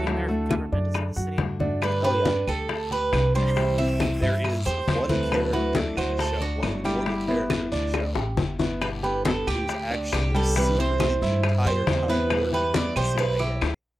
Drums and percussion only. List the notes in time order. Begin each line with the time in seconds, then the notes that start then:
0.07 high bongo, high conga
0.29 high bongo, high conga
0.51 high bongo, high conga, claves
0.73 high bongo, high conga
0.94 high bongo, high conga, claves
1.17 high bongo, high conga
1.38 high bongo, low bongo, high conga
1.60 high conga
1.82 high bongo, high conga, long guiro, claves
2.04 high conga
2.25 high bongo, high conga, short guiro
2.47 high conga, short guiro, claves
2.69 high bongo, high conga, long guiro
2.91 high conga
3.13 high bongo, low bongo, high conga, short guiro, claves
3.35 high conga, short guiro
3.57 high bongo, high conga, long guiro
3.78 high bongo, high conga
4.00 high bongo, high conga, short guiro, claves
4.22 high bongo, high conga, short guiro
4.44 high bongo, high conga, long guiro, claves
4.66 high bongo, high conga
4.88 high bongo, low bongo, high conga, short guiro
5.09 high conga, short guiro
5.31 high bongo, high conga, long guiro, claves
5.53 high conga
5.75 high bongo, high conga, short guiro
5.97 high conga, short guiro, claves
6.19 high bongo, high conga, long guiro
6.41 high conga
6.63 high bongo, low bongo, high conga, short guiro, claves
6.84 high conga, short guiro
7.06 high bongo, high conga, long guiro
7.28 high bongo, high conga
7.50 high bongo, high conga, short guiro, claves
7.72 high bongo, high conga, short guiro
7.94 high bongo, high conga, long guiro, claves
8.15 high bongo, high conga
8.37 low bongo, high conga, short guiro
8.59 low bongo, high conga, short guiro
8.81 high bongo, high conga, long guiro, claves
9.04 high conga
9.25 high bongo, high conga, short guiro
9.47 high conga, short guiro, claves
9.69 high bongo, high conga, long guiro
9.91 high conga
10.13 high bongo, low bongo, high conga, short guiro, claves
10.35 high conga, short guiro
10.56 high bongo, high conga, long guiro
10.78 high bongo, high conga
11.00 high bongo, high conga, short guiro, claves
11.22 high bongo, high conga, short guiro
11.43 high bongo, high conga, long guiro, claves
11.65 high bongo, high conga
11.87 high bongo, low bongo, high conga, short guiro
12.09 short guiro
12.30 high bongo, high conga, long guiro, claves
12.52 high conga
12.74 high bongo, high conga, short guiro
12.96 high conga, short guiro, claves
13.18 high bongo, high conga, long guiro
13.40 high conga
13.61 high bongo, low bongo, high conga, short guiro, claves